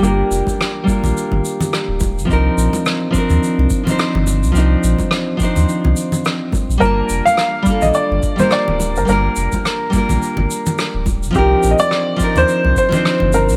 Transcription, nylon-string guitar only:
X:1
M:4/4
L:1/16
Q:"Swing 16ths" 1/4=106
K:Gm
V:1 name="Nylon-string guitar"
[G,B,DFB]6 [G,B,DFB]8- [G,B,DFB]2 | [F,CDEB]6 [F,CDEB]4- [F,CDEB] [F,CDEc]4- [F,CDEc] | [F,CDEc]6 [F,CDEc]8- [F,CDEc]2 | [G,B,DFa]6 [G,B,DFA]4- [G,B,DFA] [G,B,DFB]4- [G,B,DFB] |
[G,B,DFB]6 [G,B,DFB]8- [G,B,DFB]2 | [F,CDEB]6 [F,CDEB]4- [F,CDEB] [F,CDEc]4- [F,CDEc] |]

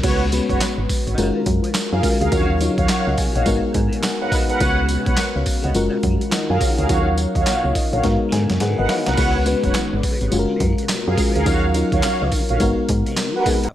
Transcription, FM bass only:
X:1
M:4/4
L:1/16
Q:"Swing 16ths" 1/4=105
K:G#dor
V:1 name="FM bass" clef=bass
C,,3 F,,, z G,,, z G,,, F,,, z F,, z2 F,, z =D,, | D,,3 D,, z C,, z A,,, G,,, z G,, z4 z | C,,3 B,,, z C,, z C,, F,,, z F,, z2 F,, z =D,, | D,,3 D,, z C,, z A,,, G,, z G,, F,, G,, G,,, z ^B,,, |
C,,3 F,,, z G,,, z G,,, F,,, z F,, z2 F,, z =D,, | D,,3 D,, z C,, z A,,, G,,, z G,, z4 z |]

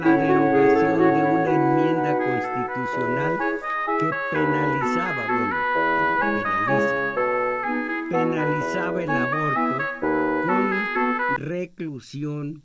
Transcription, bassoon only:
X:1
M:3/4
L:1/8
Q:1/4=127
K:E
V:1 name="Bassoon" clef=bass
A,,6 | B,,4- B,, z | E,,2 z4 | D,,2 z4 |
E,,2 z2 C,2 | B,,2 z2 B,,2 | E,,2 z4 | D,,2 z4 |]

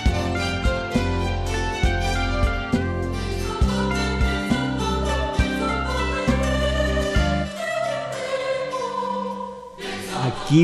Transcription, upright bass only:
X:1
M:6/8
L:1/8
Q:3/8=68
K:F
V:1 name="Upright bass" clef=bass
F,,,3 F,,,3 | F,,,3 F,,,3 | C,,3 C,,3 | C,,3 C,,3 |
D,, z4 z |]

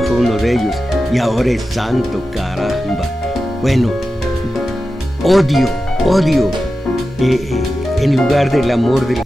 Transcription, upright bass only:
X:1
M:4/4
L:1/8
Q:"Swing" 1/4=182
K:Bbm
V:1 name="Upright bass" clef=bass
F,,2 E,,2 D,,2 C,,2 | B,,,2 A,,,2 B,,,2 C,,2 | D,,2 E,,2 F,,2 A,,2 | B,,2 F,, z A,,2 D,,2 |
E,,2 B,,,2 D,,2 G,,,2 | B,,,2 C,,2 D,,2 E,,2 | B,,2 G,, z F,,2 E,,2 |]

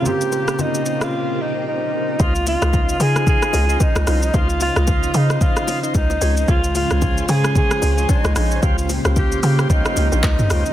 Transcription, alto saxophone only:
X:1
M:4/4
L:1/16
Q:"Swing 16ths" 1/4=112
K:Dblyd
V:1 name="Alto saxophone"
G4 E3 F3 E2 E4 | F2 F4 A2 A4 E4 | F2 F4 E2 F4 E4 | F2 F4 A2 A4 E4 |
F2 z2 G2 G2 E4 E4 |]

